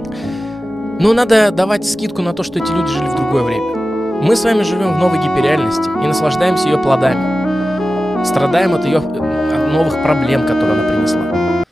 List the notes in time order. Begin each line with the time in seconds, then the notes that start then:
Already playing: B1 D#3 A3 B3 C#4 D#4
0.04 C#4
0.23 A1 C#4
0.42 C#4
0.62 G#3
0.82 A3
1.01 C#4
1.20 G#3
1.40 E3
1.61 C#4
1.80 G#3
2.00 C#4
2.20 D4
2.39 C#4
2.59 D2 E4
2.77 E4
2.95 C#4 F#4
3.15 E4
3.33 F#4 B4
3.54 E4
3.74 A3 A4
3.92 E4
4.12 F#3 G#4
4.32 E4
4.50 A3
4.67 E4
4.84 F#2 F#4
5.03 E4
5.23 C#4
5.40 E4
5.58 E4 F#4
5.77 E4
5.94 A3 F#4
6.13 E4
6.31 F#3
6.49 E4
6.68 A3
6.87 E4
7.06 B1 C#4
7.23 D#4
7.42 C#4 D#4
7.61 D#4
7.79 F4 G#4
7.96 D#4
8.14 A#3 F#4
8.31 D#4
8.50 F#3 F4
8.68 D#4
8.86 A#3
9.04 D#4
9.20 D#2 D#4
9.38 D#4
9.56 C#4
9.73 D#4
9.91 C#4 F4
10.09 D#4
10.27 A#3 D#4
10.46 D#4
10.62 F#3
10.80 D#4
10.97 A#3
11.14 D#4
11.31 F2 F4
11.48 E4